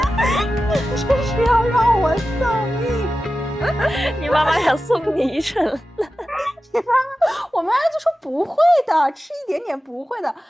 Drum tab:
SD |----o-------o---|----------------|----------------|
FT |o--o--o-o-------|----------------|----------------|
BD |o-------o-------|----------------|----------------|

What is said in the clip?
：“你这是要让我丧命。”你妈妈想送你一程。你妈妈，我妈妈就说不会的，吃一点点不会的。